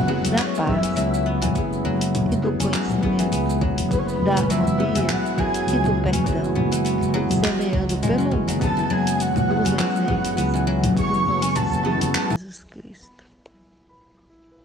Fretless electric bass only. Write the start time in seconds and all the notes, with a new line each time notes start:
Already playing: F#1
0.25 F#1
0.67 F#2
0.97 C#2
1.43 F#1
1.85 F#1
2.30 F#1
2.60 F#1
3.03 F#2
3.33 C#2
3.78 F#1
4.21 F#1
4.66 F#1
4.95 F#1
5.38 F#2
5.67 C#2
6.13 F#1
6.56 F#1
7.01 F#1
7.30 F#1
7.73 C#2
8.03 F#1
8.48 F#1
8.91 F#1
9.36 F#1
9.66 F#1
10.08 F#2
10.38 C#2
10.84 F#1
11.26 F#1
11.72 F#1
12.01 F#1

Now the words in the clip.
da paz e do conhecimento, da harmonia e do perdão, semeando pelo mundo os exemplos do nosso Senhor Jesus Cristo.